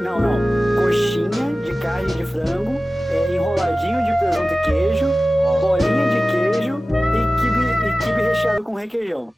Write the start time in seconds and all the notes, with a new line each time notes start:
Already playing: F2 F#3 C4 D#4 F4 F#4 A#4
0.15 G#3 A#3
0.19 A#1 C#4, brush sweep
0.24 F4 G#4 A#4
1.30 A4, brush sweep, snare, hi-hat pedal
1.36 A#4
1.69 C2
2.06 B1, snare
2.44 F1 C#5, brush sweep, snare
3.57 brush sweep, snare, hi-hat pedal
3.61 F5
4.31 snare
4.35 D#5
4.68 D#2 C#5, brush sweep
5.79 A#2 G3 C#4 D#4 E4 A#4, brush sweep, snare, hi-hat pedal
5.83 D#5
6.52 snare
6.88 A#1 D#4 G4 C5, brush sweep
6.94 E5
8.00 D#5, brush sweep, snare, hi-hat pedal